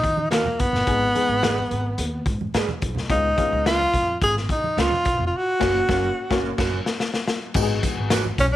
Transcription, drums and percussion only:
0.04 kick, closed hi-hat
0.17 high conga
0.31 snare, closed hi-hat
0.46 high conga, low conga
0.59 kick, closed hi-hat, muted conga
0.72 snare, low conga
0.87 kick, closed hi-hat, muted conga
1.15 closed hi-hat, high conga
1.43 snare, closed hi-hat, muted conga, high conga
1.58 high conga
1.71 closed hi-hat, low conga
1.98 closed hi-hat
2.26 kick, closed hi-hat, muted conga
2.41 high conga
2.54 snare, closed hi-hat
2.69 high conga, low conga
2.82 kick, closed hi-hat, muted conga
2.95 snare, low conga
3.10 kick, closed hi-hat, muted conga
3.37 kick, closed hi-hat, muted conga, high conga
3.66 snare, closed hi-hat, high conga
3.80 high conga
3.94 kick, closed hi-hat, muted conga, low conga
4.22 kick, closed hi-hat, muted conga
4.37 snare
4.49 kick, closed hi-hat, muted conga
4.64 high conga
4.78 snare, closed hi-hat
4.92 high conga, low conga
5.05 kick, closed hi-hat
5.19 low conga
5.61 kick, snare, crash
5.89 kick, snare
6.31 kick, snare
6.58 kick, snare, crash
6.86 snare
7.00 snare
7.14 snare
7.28 snare
7.54 kick, crash, tambourine
7.83 kick, closed hi-hat, tambourine, high conga
8.10 snare, closed hi-hat, tambourine, muted conga, high conga
8.25 high conga
8.38 kick, closed hi-hat, tambourine, muted conga, low conga

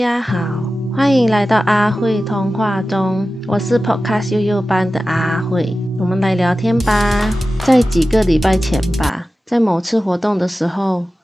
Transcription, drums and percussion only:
6.80 closed hi-hat, crash
6.91 closed hi-hat
7.01 closed hi-hat
7.11 closed hi-hat
7.21 clap, closed hi-hat
7.32 closed hi-hat
7.41 closed hi-hat
7.61 clap, closed hi-hat
7.72 closed hi-hat
7.82 closed hi-hat
7.92 closed hi-hat
8.02 closed hi-hat
8.13 closed hi-hat
8.22 closed hi-hat
8.43 closed hi-hat
8.53 closed hi-hat
8.63 closed hi-hat
8.74 closed hi-hat
8.83 closed hi-hat
8.94 closed hi-hat
9.03 open hi-hat

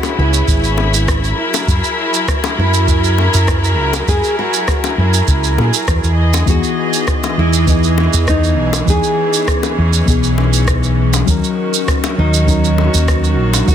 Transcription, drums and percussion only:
0.03 high bongo, shaker
0.34 shaker
0.48 kick, shaker
0.64 shaker
0.78 high bongo
0.94 shaker
1.08 kick, cross-stick, shaker
1.24 shaker
1.54 high bongo, shaker
1.68 kick, shaker
1.84 shaker
2.14 shaker
2.28 kick, cross-stick, shaker
2.44 high bongo, shaker
2.74 shaker
2.88 kick, shaker
3.04 shaker
3.18 high bongo
3.34 shaker
3.48 kick, cross-stick, shaker
3.64 shaker
3.93 high bongo, shaker
4.08 kick, shaker
4.24 shaker
4.54 shaker
4.68 kick, cross-stick, shaker
4.84 high bongo, shaker
5.14 shaker
5.28 kick, shaker
5.44 shaker
5.58 high bongo
5.74 shaker
5.88 kick, cross-stick, shaker
6.04 shaker
6.34 high bongo, shaker
6.47 kick, shaker
6.64 shaker
6.94 shaker
7.08 kick, cross-stick, shaker
7.23 high bongo, shaker
7.53 shaker
7.67 kick, shaker
7.84 shaker
7.98 high bongo
8.13 shaker
8.27 kick, cross-stick, shaker
8.44 shaker
8.73 high bongo, shaker
8.88 kick, shaker
9.04 shaker
9.34 shaker
9.48 kick, cross-stick, shaker
9.63 high bongo, shaker
9.93 shaker
10.08 kick, shaker
10.24 shaker
10.38 high bongo
10.54 shaker
10.68 kick, cross-stick, shaker
10.83 shaker
11.13 high bongo, shaker
11.28 kick, shaker
11.44 shaker
11.74 shaker
11.88 kick, cross-stick, shaker
12.04 high bongo, shaker
12.34 shaker
12.48 kick, shaker
12.64 shaker
12.78 high bongo
12.94 shaker
13.08 kick, cross-stick, shaker
13.24 shaker
13.54 high bongo, shaker
13.68 kick, shaker

